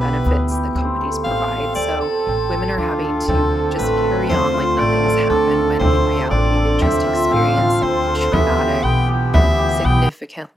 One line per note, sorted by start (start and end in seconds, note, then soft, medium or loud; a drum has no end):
0.00 0.21 B1 medium
0.00 0.26 B3 medium
0.00 1.46 D4 medium
0.00 3.49 E4 medium
0.00 0.50 G4 medium
0.00 0.90 A4 medium
0.00 0.47 B4 medium
0.26 0.72 D2 medium
0.26 0.82 B3 medium
0.51 3.65 G4 medium
0.75 1.22 D2 medium
0.75 1.25 C4 medium
1.01 1.51 A4 medium
1.24 1.73 A1 medium
1.24 1.75 C4 medium
1.24 1.72 F5 medium
1.51 2.01 A4 medium
1.75 2.00 D2 medium
1.75 2.28 C4 medium
1.75 1.99 D5 medium
2.00 2.73 A4 medium
2.00 2.53 A4 medium
2.27 2.74 A1 medium
2.27 3.28 C4 medium
2.54 3.04 A4 medium
2.77 3.24 D2 medium
2.77 5.30 D4 medium
2.77 3.25 F4 medium
3.04 3.54 A4 medium
3.28 3.75 D2 medium
3.28 8.29 D3 medium
3.28 8.29 C4 medium
3.28 4.29 C4 medium
3.28 8.29 F4 medium
3.28 3.75 A4 medium
3.28 frame drum soft
3.54 4.04 A4 medium
3.78 4.26 A1 medium
3.78 4.79 A3 medium
3.78 4.25 B4 medium
4.04 5.05 A4 medium
4.29 4.76 D2 medium
4.29 5.80 C4 medium
4.29 4.81 C5 medium
4.29 frame drum medium
4.54 7.06 F4 medium
4.79 5.26 A1 medium
4.79 9.23 A3 medium
4.79 5.29 D5 medium
5.05 5.55 A4 medium
5.05 frame drum soft
5.29 5.77 D2 medium
5.29 6.31 D4 medium
5.29 5.77 A4 medium
5.55 6.06 A4 medium
5.79 6.27 D2 medium
5.79 6.81 C4 medium
5.79 6.27 C5 medium
5.79 frame drum medium
6.07 6.56 A4 medium
6.31 6.77 A1 medium
6.31 10.04 D4 medium
6.31 6.83 D5 medium
6.57 8.06 A4 medium
6.81 7.28 D2 medium
6.81 7.31 C4 medium
6.81 7.35 E5 loud
6.81 frame drum medium
7.07 7.56 F4 medium
7.31 7.78 A1 medium
7.31 7.82 C4 medium
7.31 7.84 F5 medium
7.57 10.09 F4 medium
7.57 frame drum soft
7.82 8.29 D2 medium
7.82 8.38 C4 medium
7.82 8.35 C5 medium
8.07 10.09 A4 medium
8.32 8.79 D2 medium
8.32 10.09 E3 medium
8.32 8.83 B3 medium
8.32 10.09 B3 medium
8.32 10.09 G4 medium
8.32 8.85 E5 loud
8.32 frame drum medium
8.58 9.08 G4 medium
8.83 9.30 B1 medium
8.83 9.33 B3 medium
8.83 9.09 G5 medium
9.08 9.58 G4 medium
9.33 9.80 D2 medium
9.33 9.83 B3 medium
9.33 9.87 E5 loud
9.33 frame drum medium
9.58 10.08 G4 medium
9.84 10.09 B1 loud
9.84 10.09 B3 medium
9.84 10.09 G5 medium